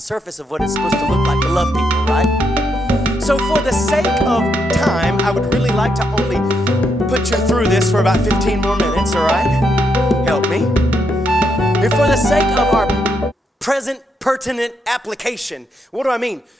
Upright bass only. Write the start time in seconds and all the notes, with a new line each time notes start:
0.59 G1
1.08 C2
1.58 D2
2.40 G1
2.90 G1
3.71 D2
4.20 E2
5.02 B1
5.52 C2
6.34 G2
6.83 D2
7.65 A1
8.14 G1
8.96 D2
9.45 C2
10.27 G2
10.76 D2
11.58 A1
12.07 G1
12.89 D2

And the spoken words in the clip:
surface of what it's supposed to look like to love people, right? So, for the sake of time, I would really like to only put you through this for about 15 more minutes, all right? Help me. And for the sake of our present pertinent application, what do I mean?